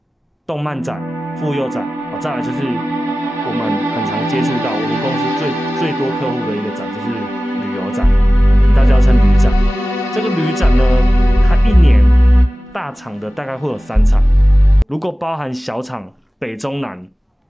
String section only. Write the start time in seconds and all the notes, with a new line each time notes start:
0.61 E3
0.86 B3
0.97 D4
3.28 G4
6.54 G3
8.71 F#4
12.47 E3
12.88 D4 G4